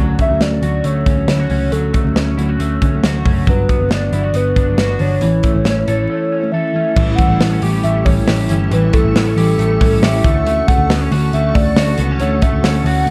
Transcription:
Already playing: D2 D3 F#3 A3 D4 F#4
0.00 C#4
0.19 A3 E5, kick, closed hi-hat
0.29 D2 F#3 A3 C#4
0.40 D2 D5, snare, closed hi-hat
0.61 D2 D3 F#3 A3 C#4 F#4, closed hi-hat
0.84 D2 A3 C#5, closed hi-hat
1.06 D2 C#4, kick, closed hi-hat
1.16 F#3 A3 C#4
1.27 D2 D3 F#3 A3 C#4 E4, snare, closed hi-hat
1.40 F#4
1.49 C#2 D3 F#3 A3 C#4, open hi-hat
1.71 D2 D3 F#3 A3 C#4 A4, closed hi-hat
1.93 A3, kick, closed hi-hat
2.04 D2 F#3 A3 C#4
2.16 D2 C#4, snare, closed hi-hat
2.37 D2 D3 F#3 A3 C#4 E4, closed hi-hat
2.49 F#4
2.59 D2 A3, closed hi-hat
2.82 D2 C#4, kick, closed hi-hat
2.92 F#3 A3 C#4
3.03 D2 D3 F#3 A3 C#4 F#4, snare, closed hi-hat
3.25 F#1 D3 F#3 A3 C#4, kick, open hi-hat
3.47 G1 G2 D3 F#3 B3 D4 B4, kick, closed hi-hat
3.69 B3, kick, closed hi-hat
3.79 G1 F#3 B3 D4
3.90 G1 D4 D5, snare, closed hi-hat
4.11 G1 D3 F#3 B3 D4 E4, closed hi-hat
4.24 F#4
4.34 G1 B3 B4, closed hi-hat
4.56 G1 D4, kick, closed hi-hat
4.65 F#3 B3 D4
4.77 G1 D3 F#3 B3 D4 F#4, snare, closed hi-hat
4.99 G1 D3 F#3 B3 D4 C#5, open hi-hat
5.21 A1 A2 E3 A3 C#4 E4, closed hi-hat
5.43 A3, kick, closed hi-hat
5.54 A1 A3 C#4 E4
5.65 A1 C#4, snare, closed hi-hat
5.86 A1 E3 A3 C#4 E4 A4, closed hi-hat
6.10 A3
6.32 C#4
6.40 A3 C#4 E4
6.52 E3 A3 C#4 E4 A4 E5
6.73 E3 A3 C#4 E4
6.93 A1 A2 E3 G3 C#4 G4 A4 E5 C#6, kick, crash
6.97 E3 E4 E5
7.15 E3 G3 F#5, kick, hi-hat pedal, open hi-hat
7.19 A3 C#4 E4
7.28 A1
7.40 A1 B3, snare, hi-hat pedal, open hi-hat
7.52 C#4
7.61 A1 E3 G3 C#4 E4 G4, hi-hat pedal, open hi-hat
7.83 A1 A3 E5, hi-hat pedal, open hi-hat
8.04 A1 E3 G3 C#4 E4 C#5, kick, hi-hat pedal, open hi-hat
8.26 A1 E3 G3 C#4 E4 G4, snare, hi-hat pedal, open hi-hat
8.49 G1 E3 G3 C#4 E4, hi-hat pedal, open hi-hat
8.71 A1 A2 E3 G3 C#4 E4 B4, hi-hat pedal, open hi-hat
8.93 E3 G3 A3 C#4 E4 A4, kick, hi-hat pedal, open hi-hat
9.04 A1
9.15 A1 B3 A4, snare, hi-hat pedal, open hi-hat
9.27 C#4
9.36 A1 E3 G3 C#4 E4 G4, hi-hat pedal, open hi-hat
9.59 A1 A3, hi-hat pedal, open hi-hat
9.80 A1 E3 G3 C#4 E4, kick, hi-hat pedal, open hi-hat
10.01 A1 E3 G3 E4 G4 E5, snare, hi-hat pedal, open hi-hat
10.23 D2 D3 A3 C#4 F#4 A5, kick, hi-hat pedal, open hi-hat
10.45 D3 A3 C#4 F#4 E5, hi-hat pedal, open hi-hat
10.67 D3 A3 C#4 F#4 F#5, kick, hi-hat pedal, open hi-hat
10.78 D2
10.89 D2 B3, snare, hi-hat pedal, open hi-hat
11.01 C#4
11.11 D2 D3 A3 C#4 F#4, hi-hat pedal, open hi-hat
11.33 D2 A3 E5, hi-hat pedal, open hi-hat
11.54 D2 D3 A3 C#4 F#4 D5, kick, hi-hat pedal, open hi-hat
11.76 D2 D3 A3 C#4 F#4, snare, hi-hat pedal, open hi-hat
11.96 C#2 D3 A3 B3 C#4 F#4, hi-hat pedal, open hi-hat
12.11 C#4
12.18 D2 D3 A3 C#4 F#4 C#5, hi-hat pedal, open hi-hat
12.39 D3 A3 C#4 F#4 E5, kick, hi-hat pedal, open hi-hat
12.53 D2
12.63 D2 C#4 F#5, snare, hi-hat pedal, open hi-hat
12.83 D2 D3 A3 C#4 F#4, hi-hat pedal, open hi-hat
13.06 D2, hi-hat pedal, open hi-hat

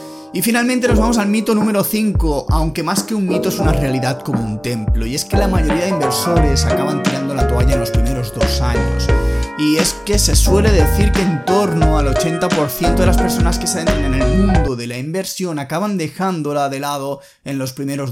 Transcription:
Already playing: D#3 D#4 G4 B4 C#5
0.86 G#3 D#4
0.91 F#4 A#4, kick, closed hi-hat
0.95 B4 C#5
1.25 closed hi-hat
1.60 snare, clap, closed hi-hat
1.95 closed hi-hat
2.15 kick
2.27 closed hi-hat
2.49 kick, closed hi-hat
2.61 closed hi-hat
2.96 snare, clap, closed hi-hat
3.27 G#3 D#4 F#4 A#4, closed hi-hat
3.32 B4 D#5
3.59 G3 D4
3.63 F4 A4, kick, closed hi-hat
3.68 B4 E5
3.98 closed hi-hat
4.32 snare, clap, closed hi-hat
4.68 closed hi-hat
4.88 kick
5.00 closed hi-hat
5.22 closed hi-hat
5.32 G3 D4 F4 A4 B4 G5, kick, closed hi-hat
5.38 C#5
5.54 kick, closed hi-hat
5.68 C#5 A5, snare, clap, closed hi-hat
5.91 D5 B5
6.02 A4 F5 F#5 C#6, closed hi-hat
6.25 F5 D6
6.31 E5
6.36 D#2 A#4 F5, kick, closed hi-hat
6.70 F#3 C#4 F4 F#4 D#5, closed hi-hat
7.05 snare, clap, closed hi-hat
7.38 C#2 G#4 F5, closed hi-hat
7.60 kick
7.72 F4 C#5, closed hi-hat
7.94 kick, closed hi-hat
8.06 closed hi-hat
8.41 C#2 F4 C#5, snare, clap, closed hi-hat
8.75 B1 C#4 A#4, open hi-hat
9.09 A#1 G#3 C#4 E4 A#4, kick, closed hi-hat
9.43 closed hi-hat
9.78 snare, clap, closed hi-hat
10.13 G#1, closed hi-hat
10.33 kick
10.45 D#2 G3 B3 C#4, closed hi-hat
10.67 kick, closed hi-hat
10.79 A#4 G5, kick, closed hi-hat
11.01 kick
11.14 snare, clap, closed hi-hat
11.47 G#4 F#5, open hi-hat
11.81 G#1 G#4 F5, kick, closed hi-hat
12.16 F#4 D#5, closed hi-hat
12.50 snare, clap, closed hi-hat
12.84 F#1 F#3 A#3 B3 C#4 G#4 F5, closed hi-hat
13.06 kick
13.18 A#4 F#5, closed hi-hat
13.40 kick, closed hi-hat
13.52 closed hi-hat
13.87 F#1 F#4 D#5, snare, clap, closed hi-hat
14.20 G#1 F#4 D#5, open hi-hat
14.49 F#5
14.54 G1 B4 G5, kick, closed hi-hat

